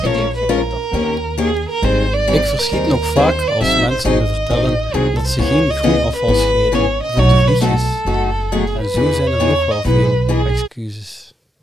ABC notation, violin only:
X:1
M:4/4
L:1/16
Q:"Swing" 1/4=135
K:G#phr
V:1 name="Violin"
c2 B2 ^A8 G2 A2 | ^B2 =d4 ^A6 B2 d2 | e2 ^B2 d8 G3/2 A/2 B2 | c2 d4 B6 c2 d2 |
c2 B2 A8 G2 B2- | B2 c4 d2 B4 G4 |]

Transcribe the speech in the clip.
Ik denk, jij kunt toch goed, hè? Ik verschiet nog vaak als mensen me vertellen dat ze geen groenafval scheiden voor de vliegjes. En zo zijn er nog wel veel excuses.